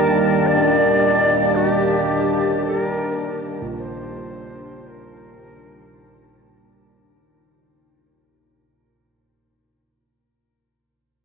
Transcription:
Already playing: D#2 D#3 G3 D4 G4 A#4 A5
0.47 D5
0.57 A#3
1.55 F#4
1.70 G4
2.66 A4
2.82 A#4
3.62 A#2
3.77 C5
4.89 A#4

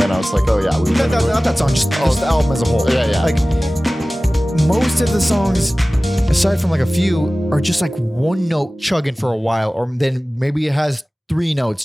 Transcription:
Already playing: G3 A#3 D#4 A#4
0.00 D#3, snare
0.13 snare, high conga, shaker
0.23 A#3 C6, closed hi-hat, open hi-hat
0.36 A#1 G3 C6, kick, shaker
0.47 D#3 D#6, kick, closed hi-hat, muted conga, shaker
0.61 D#6, shaker
0.71 D#2, closed hi-hat, open hi-hat, high conga
0.86 snare, muted conga, shaker
0.96 snare, clap, closed hi-hat, shaker
1.10 G3, shaker
1.19 A#3, closed hi-hat, open hi-hat, low conga
1.34 D#2, snare, muted conga, high conga, shaker
1.44 snare, closed hi-hat, shaker
1.58 A#1, closed hi-hat, shaker
1.68 G3, closed hi-hat, open hi-hat, muted conga, low conga
1.82 G2, shaker
1.93 clap, closed hi-hat, shaker
2.06 G2, kick, high conga, shaker
2.17 A#3, open hi-hat, muted conga
2.31 kick, shaker
2.40 kick, closed hi-hat, shaker
2.55 muted conga, shaker
2.65 D#2 D#3, closed hi-hat, open hi-hat, high conga
2.79 G3, shaker
2.88 snare, clap, closed hi-hat, shaker
3.03 C#3, closed hi-hat, muted conga, shaker
3.13 A#3, closed hi-hat, open hi-hat, low conga
3.27 D#2, high conga, shaker
3.37 kick, closed hi-hat, muted conga, shaker
3.51 kick, shaker
3.62 C#4, closed hi-hat, open hi-hat
3.76 D#2, shaker
3.86 D#3, snare, clap, closed hi-hat, muted conga, shaker
4.00 snare, high conga, shaker
4.10 A#3, closed hi-hat, open hi-hat
4.24 A#1 G3, kick, muted conga, shaker
4.34 D#3, kick, closed hi-hat, shaker
4.48 shaker
4.58 D#2, closed hi-hat, open hi-hat, high conga
4.72 snare, muted conga, shaker
4.82 snare, clap, closed hi-hat, shaker
4.96 G3, shaker
5.06 A#3, closed hi-hat, open hi-hat, muted conga, low conga
5.21 D#2, snare, high conga, shaker
5.31 snare, closed hi-hat, shaker
5.45 A#1, closed hi-hat, shaker
5.55 A#1 G3, closed hi-hat, open hi-hat, muted conga, low conga
5.69 A#1, shaker
5.79 kick, clap, closed hi-hat, shaker
5.93 kick, muted conga, high conga, shaker
6.04 G2 A#3, open hi-hat
6.18 kick, shaker
6.28 F2 F3 G#3 D#4 F4 C5, kick

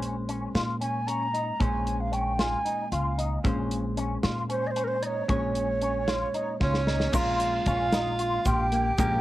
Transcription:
Already playing: A#1 A#2 G#3 C#4 C5
0.02 closed hi-hat
0.29 C#4, closed hi-hat
0.55 A#2 F4, snare, closed hi-hat
0.81 C#4 G#5, closed hi-hat
1.07 C#4 A#5, closed hi-hat
1.34 D#4, closed hi-hat
1.60 A#1 A#2 G#3 C#4 C5 G#5, kick, closed hi-hat
1.87 closed hi-hat
2.00 F5
2.12 C#4 G5, closed hi-hat
2.39 F4 G#5, snare, closed hi-hat
2.65 D#4, closed hi-hat
2.92 C#2 F4 F5, closed hi-hat
3.18 D#4, closed hi-hat
3.44 A#1 A#2 G#3 C#4 C5, kick, closed hi-hat
3.71 closed hi-hat
3.97 C#4, closed hi-hat
4.23 A#2 F4, snare, closed hi-hat
4.49 C#4 C5, closed hi-hat
4.67 C5 D#5
4.76 C#4, closed hi-hat
4.84 A#4 C5
5.02 D#4 C#5 D#5, closed hi-hat
5.28 A#1 A#2 G#3 C#4 C#5, kick, closed hi-hat
5.55 closed hi-hat
5.82 C#4, closed hi-hat
6.08 F4, snare, closed hi-hat
6.34 D#4, closed hi-hat
6.60 C#2 C#4 F4 C#5, kick, snare
6.74 snare
6.87 D#4, snare
7.00 snare
7.12 A#1 A#2 G#3 C#4 F4 A#4 F5, kick, crash, shaker
7.40 closed hi-hat
7.66 A#1 C#4 F4 F5, kick, closed hi-hat, shaker
7.92 D#4, snare, closed hi-hat, shaker
8.19 F4, closed hi-hat
8.45 A#1 F4 G4 G5, kick, closed hi-hat, shaker
8.72 A#3, closed hi-hat
8.98 A#1 A#2 G#3 A#3 C#4 G4 A#4 G5, kick, closed hi-hat, shaker

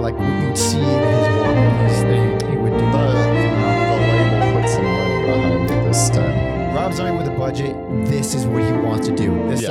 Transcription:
Already playing: D2 A#3 F4 G4 A#4
0.16 G2 G3 G4
0.39 A#3
0.59 A#3 A#4
0.81 D4 G4 D5
1.02 D#4 A4 D#5
1.45 A#1 D4 D5
1.56 C4 C5
1.66 A#3 D4 A#4
1.86 G3 G4 A#4
2.08 G4
2.30 A4
2.51 G4
2.71 A#1 A#3 A#4
2.93 D4
3.13 D4 A#4 D5
3.34 E4 F4 E5
3.56 F4 G4 F5
3.76 F4
3.97 A#1 E4 E5
4.19 C4
4.40 G4 C5 G5
4.62 G4 A#4 A#5
4.83 A4 C5 C6
5.05 G4
5.26 A1 C4 C5
5.47 F4 C5
5.68 A#1 D4 D5
5.89 F4 G4 F5
6.12 C2 E4 E5
6.34 C4 G4
6.56 F2 F4 F5
6.78 A3
7.01 F4
7.23 C4
7.45 D4
7.67 C4
7.89 F2 A3 C5
8.11 A4
8.31 C4 A4
8.53 E4 A4
8.74 D4 F4
8.96 C4 A4
9.10 C4
9.17 F2 A#3 A#4
9.38 D5

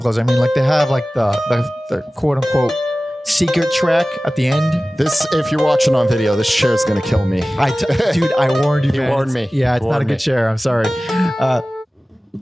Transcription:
0.28 C5
0.80 D5
1.33 D#5
2.42 C5
2.69 D5
3.48 C5
3.55 D5
3.62 C5
4.00 D5
4.52 D#5
5.06 D#5
5.12 D5
5.20 D#5
5.58 C5
6.11 A#4
6.18 A#4
6.26 A#4
6.33 A#4
6.40 A#4
6.48 A#4
6.62 C5
6.87 A#4
6.96 A4
7.03 A#4
7.42 A4
7.69 A#4
8.22 C5
8.49 D5
8.55 D#5
8.63 D5
10.84 A#4
11.09 A4

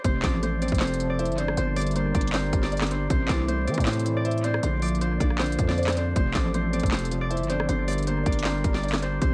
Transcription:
Already playing: D5
0.04 F1 C3 F3 C4 A4 C5, kick, closed hi-hat
0.23 A1 F3 D5, kick, snare, clap, closed hi-hat
0.43 A3 C5, closed hi-hat
0.62 C4 D5, closed hi-hat
0.68 F1, kick, closed hi-hat
0.74 closed hi-hat
0.80 C3 C5, snare, clap, closed hi-hat
0.87 closed hi-hat
0.94 closed hi-hat
1.00 F3, closed hi-hat
1.10 D5
1.19 C5 E5, closed hi-hat
1.25 G1, closed hi-hat
1.32 closed hi-hat
1.38 C4 C5 D5, closed hi-hat
1.48 cross-stick
1.57 G1 D3 G3 D4 A#4 C5, closed hi-hat
1.76 G3 D5, closed hi-hat, open hi-hat
1.81 closed hi-hat
1.87 closed hi-hat
1.91 closed hi-hat
1.95 A#3 C5, closed hi-hat
2.15 G1 D4 D5, kick, closed hi-hat
2.21 closed hi-hat
2.27 closed hi-hat
2.33 D3 C5, snare, clap, closed hi-hat
2.53 G1 G3, kick, closed hi-hat
2.63 D5, snare
2.72 D5, closed hi-hat
2.77 closed hi-hat
2.81 cross-stick, snare, clap, closed hi-hat
2.87 closed hi-hat
2.91 D4 C5, closed hi-hat
3.10 A1 C3 A3 E4 C5, kick, closed hi-hat
3.28 C2 E3 D5, kick, snare, clap, closed hi-hat
3.48 A3 C5, closed hi-hat
3.67 E3 C4 D5, closed hi-hat
3.74 A2, kick, closed hi-hat
3.80 closed hi-hat
3.86 C3 C5, snare, clap, closed hi-hat
3.93 closed hi-hat
3.99 closed hi-hat
4.06 E3, closed hi-hat
4.17 D5
4.25 C5 E5, closed hi-hat
4.31 closed hi-hat
4.38 closed hi-hat
4.44 C4 C5 D5, closed hi-hat
4.54 cross-stick
4.63 A#1 D3 A#3 F4 C5 D5, closed hi-hat
4.82 F3 D5, closed hi-hat, open hi-hat
4.89 closed hi-hat
4.95 closed hi-hat
5.01 A#3 C5, closed hi-hat
5.20 A#1 D4 D5, kick, closed hi-hat
5.30 cross-stick
5.39 D3 C5, snare, clap, closed hi-hat
5.46 closed hi-hat
5.52 closed hi-hat
5.59 F2 F3, kick, closed hi-hat
5.68 D5, snare
5.78 C5 D5, closed hi-hat
5.83 closed hi-hat
5.87 cross-stick, snare, clap, closed hi-hat
5.92 closed hi-hat
5.97 D4 C5 D5, closed hi-hat
6.16 F1 C3 F3 C4 A4 C5, kick, closed hi-hat
6.34 A1 F3 D5, kick, snare, clap, closed hi-hat
6.54 A3 C5, closed hi-hat
6.73 C4 D5, closed hi-hat
6.80 F1, kick, closed hi-hat
6.86 closed hi-hat
6.92 C3 C5, snare, clap, closed hi-hat
6.99 closed hi-hat
7.05 closed hi-hat
7.11 F3, closed hi-hat
7.21 D5
7.30 C5 E5, closed hi-hat
7.37 G1, closed hi-hat
7.43 closed hi-hat
7.49 C4 C5 D5, closed hi-hat
7.60 cross-stick
7.69 G1 D3 G3 D4 A#4 C5, closed hi-hat
7.88 G3 D5, closed hi-hat, open hi-hat
7.93 closed hi-hat
7.98 closed hi-hat
8.03 closed hi-hat
8.07 A#3 C5, closed hi-hat
8.26 G1 D4 D5, kick, closed hi-hat
8.32 closed hi-hat
8.39 closed hi-hat
8.44 D3 C5, snare, clap, closed hi-hat
8.64 G1 G3, kick, closed hi-hat
8.74 D5, snare
8.83 D5, closed hi-hat
8.88 closed hi-hat
8.93 cross-stick, snare, clap, closed hi-hat
8.98 closed hi-hat
9.02 D4 C5, closed hi-hat
9.22 A1 C3 A3 E4 C5, kick, closed hi-hat

